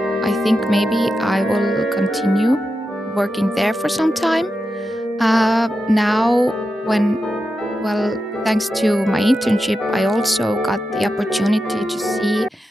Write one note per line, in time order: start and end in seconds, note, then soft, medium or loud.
0.00 0.54 D#2 soft
0.00 0.22 G3 soft
0.00 0.58 G4 medium
0.00 1.35 C5 medium
0.00 0.25 D#5 soft
0.21 0.56 A#3 soft
0.21 0.58 G5 soft
0.57 1.33 C2 medium
0.57 0.96 G3 soft
0.57 1.34 D#4 medium
0.57 0.98 D#5 soft
0.95 1.34 A3 soft
0.95 1.35 C5 soft
1.34 2.12 C#2 soft
1.34 1.74 A#3 soft
1.34 2.14 A#4 medium
1.34 2.10 C#5 medium
1.34 1.74 E5 soft
1.73 2.10 C#4 soft
1.73 2.09 C#5 soft
2.08 2.60 D2 soft
2.08 2.50 D4 soft
2.08 2.61 A4 medium
2.08 2.60 F#5 soft
2.08 2.49 F#5 soft
2.48 2.88 C4 soft
2.48 2.88 A5 soft
2.88 4.93 G2 soft
2.88 3.30 G3 soft
2.88 3.71 A4 soft
2.88 4.87 D5 soft
2.88 3.31 D5 soft
3.29 3.70 A#3 soft
3.29 3.69 A#4 soft
3.67 4.10 G3 soft
3.67 4.08 G4 soft
3.67 4.09 D5 soft
4.07 4.37 A#3 soft
4.07 4.46 A#4 soft
4.07 4.51 C5 soft
4.46 4.92 G3 soft
4.46 5.31 A#4 soft
4.46 4.89 D5 soft
4.88 5.31 A#3 soft
4.88 5.12 A#4 soft
5.30 5.48 C2 soft
5.30 5.48 A3 soft
5.30 6.49 A4 medium
5.30 5.46 D#5 soft
5.30 5.40 A5 soft
5.69 5.86 C2 soft
5.69 5.86 A3 soft
5.69 5.86 D#5 soft
5.69 5.78 A5 soft
6.07 6.25 C2 soft
6.07 6.25 A3 soft
6.07 6.23 D#5 soft
6.07 6.17 A5 soft
6.47 6.63 C2 soft
6.47 6.63 A3 soft
6.47 6.89 G4 medium
6.47 6.63 D#5 soft
6.47 6.56 A5 soft
6.84 7.01 C2 soft
6.84 7.02 A3 soft
6.84 7.25 F4 soft
6.84 7.00 D#5 soft
6.84 6.95 A5 soft
7.21 7.38 C2 soft
7.21 7.37 A3 soft
7.21 7.62 D#4 soft
7.21 7.38 D#5 soft
7.21 7.31 A5 soft
7.58 7.76 C#2 soft
7.58 7.76 A3 soft
7.58 7.99 E4 medium
7.58 7.74 E5 soft
7.58 7.67 G5 soft
7.95 8.13 C#2 soft
7.95 8.11 A3 soft
7.95 8.36 F#4 medium
7.95 8.13 E5 soft
7.95 8.06 G5 soft
8.32 8.50 C#2 soft
8.32 8.49 A3 soft
8.32 8.73 G4 medium
8.32 8.48 E5 soft
8.32 8.43 G5 soft
8.70 8.87 C#2 soft
8.70 8.86 A3 soft
8.70 9.06 C#5 medium
8.70 8.86 E5 soft
8.70 8.79 G5 soft
9.05 9.23 C#2 soft
9.05 9.23 A3 soft
9.05 9.83 B4 medium
9.05 9.21 E5 soft
9.05 9.16 G5 soft
9.42 9.60 C#2 soft
9.42 9.58 A3 soft
9.42 9.58 E5 soft
9.42 9.53 G5 soft
9.79 9.96 D2 medium
9.79 9.95 A3 soft
9.79 10.94 A4 medium
9.79 9.96 D5 soft
9.79 9.87 F#5 soft
10.16 10.35 D2 soft
10.16 10.32 A3 soft
10.16 10.33 D5 soft
10.16 10.25 F#5 soft
10.54 10.71 D2 soft
10.54 10.70 A3 soft
10.54 10.71 D5 soft
10.54 10.63 F#5 soft
10.89 11.08 D2 medium
10.89 11.05 A3 soft
10.89 11.28 G4 medium
10.89 11.07 D5 soft
10.89 10.99 F#5 soft
11.27 11.45 D2 medium
11.27 11.43 A3 soft
11.27 11.66 F#4 medium
11.27 11.46 D5 soft
11.27 11.38 F#5 soft
11.63 11.82 D2 soft
11.63 11.79 A3 soft
11.63 11.99 F4 medium
11.63 11.80 D5 soft
11.63 11.73 F#5 soft
11.99 12.18 C2 medium
11.99 12.17 A3 medium
11.99 12.37 F#4 medium
11.99 12.15 D5 medium
11.99 12.10 F#5 medium
12.35 12.48 C2 medium
12.35 12.48 A3 soft
12.35 12.48 G4 medium
12.35 12.48 D5 medium
12.41 12.48 F#5 medium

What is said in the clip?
i think maybe i will continue working there for some time uh, now when well thanks to my internship i also got the opportunity to see